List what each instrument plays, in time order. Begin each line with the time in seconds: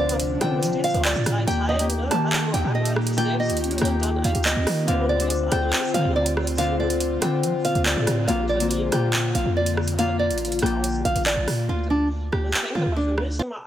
Already playing: 808-style bass D2, analog synth pad C3 F3 D4, harp D3 A#3 C4 D4 F4
0.00 nylon-string guitar D5
0.09 closed hi-hat
0.20 closed hi-hat
0.40 harp D3 C4 F4, 808-style bass D3, nylon-string guitar G5, cross-stick, closed hi-hat
0.62 808-style bass F3, closed hi-hat
0.84 nylon-string guitar F5, closed hi-hat
0.94 808-style bass D2, closed hi-hat
1.05 nylon-string guitar D5, clap, closed hi-hat
1.16 808-style bass A2
1.26 808-style bass A2, cross-stick, closed hi-hat
1.47 808-style bass D#2, harp D#3 A#3 G4, analog synth pad A#3 D#4 G4, nylon-string guitar G5, closed hi-hat
1.69 nylon-string guitar D#5
1.78 harp D#3 A#3 G4, closed hi-hat
1.90 closed hi-hat
2.10 harp D#3 A#3 G4, 808-style bass D#3, nylon-string guitar A5, cross-stick, closed hi-hat
2.33 clap
2.54 808-style bass D#2, nylon-string guitar G5, closed hi-hat
2.65 808-style bass A#2
2.75 nylon-string guitar D#5
2.85 closed hi-hat
2.96 cross-stick
3.07 closed hi-hat
3.17 harp D#3 A#3 F4, nylon-string guitar G5, closed hi-hat
3.40 nylon-string guitar D#5
3.50 808-style bass D2, closed hi-hat
3.57 closed hi-hat
3.64 closed hi-hat
3.71 closed hi-hat
3.78 808-style bass D#2, harp D#3 A#3, cross-stick, closed hi-hat
3.82 harp G4, nylon-string guitar G5, closed hi-hat
4.03 closed hi-hat
4.24 808-style bass D#2, nylon-string guitar F5, closed hi-hat
4.35 808-style bass D2, closed hi-hat
4.45 nylon-string guitar D#5, clap, closed hi-hat
4.56 808-style bass D#2
4.67 808-style bass D#3, cross-stick, open hi-hat
4.87 808-style bass D2, harp D3 C4 F4, analog synth pad D3 C4 F4, nylon-string guitar F5, closed hi-hat
5.09 nylon-string guitar D5
5.19 harp D3 C4 D4, closed hi-hat
5.30 closed hi-hat
5.51 808-style bass D2, harp D3 C4 F4, nylon-string guitar G5, cross-stick, closed hi-hat
5.73 clap
5.94 808-style bass D3, nylon-string guitar F5, closed hi-hat
6.05 808-style bass D2
6.16 nylon-string guitar D5
6.26 closed hi-hat
6.37 cross-stick
6.47 closed hi-hat
6.57 harp D3 C4 F4, nylon-string guitar F5, closed hi-hat
6.80 nylon-string guitar D5
6.90 closed hi-hat
7.00 closed hi-hat
7.21 harp D3 C4 F4, 808-style bass D3, nylon-string guitar G5, cross-stick, closed hi-hat
7.43 808-style bass F3, closed hi-hat
7.65 nylon-string guitar F5, closed hi-hat
7.75 808-style bass D2, closed hi-hat
7.86 nylon-string guitar D5, clap, closed hi-hat
7.97 808-style bass A2
8.07 808-style bass A2, cross-stick, closed hi-hat
8.27 808-style bass A#1, harp D3 A#3 F4, analog synth pad D3 A#3, nylon-string guitar F5, closed hi-hat
8.49 nylon-string guitar D5
8.59 harp D3 A#3 C4, closed hi-hat
8.71 closed hi-hat
8.91 808-style bass A#2, harp D3 A#3 F4, nylon-string guitar G5, cross-stick, closed hi-hat
9.13 clap
9.35 808-style bass A#1, nylon-string guitar F5, closed hi-hat
9.45 808-style bass F2
9.57 nylon-string guitar D5
9.66 closed hi-hat
9.77 cross-stick
9.88 closed hi-hat
9.98 harp D3 A#3 F4, nylon-string guitar F5, closed hi-hat
10.19 nylon-string guitar D5
10.31 808-style bass A1, closed hi-hat
10.38 closed hi-hat
10.45 closed hi-hat
10.52 closed hi-hat
10.59 808-style bass A#1, harp D3 A#3, nylon-string guitar G5, cross-stick, closed hi-hat
10.64 harp F4, closed hi-hat
10.84 closed hi-hat
11.05 808-style bass A#1, nylon-string guitar F5, closed hi-hat
11.16 808-style bass A1, closed hi-hat
11.26 nylon-string guitar D5, clap, closed hi-hat
11.37 808-style bass A#1
11.48 808-style bass A#2, cross-stick, open hi-hat
11.69 808-style bass D2, nylon-string guitar F4
11.90 nylon-string guitar D4
12.32 808-style bass D2, nylon-string guitar G4, cross-stick
12.54 clap
12.75 808-style bass D3, nylon-string guitar F4
12.86 808-style bass D2
12.96 nylon-string guitar D4
13.18 cross-stick
13.39 nylon-string guitar F4